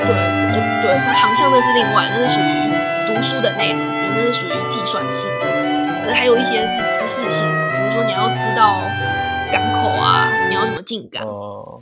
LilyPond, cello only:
\new Staff \with { instrumentName = "Cello" } { \clef bass \time 4/4 \key d \mixolydian \tempo 4 = 67 g,8 a,8 c8 b,8 c8 d8 e8 c8 | d8 c8 b,8 c8 d8 e8 fis8 e8 | \key e \minor dis8 c8 b,8 g,8 e,8 g,8 b,8 fis,8 | }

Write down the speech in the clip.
对，呃，对，像航向那是另外，那是属于读书的内容，就是那是属于计算性的。可是还有一些是知识性的，比如说你要知道港口啊，你要怎么进港。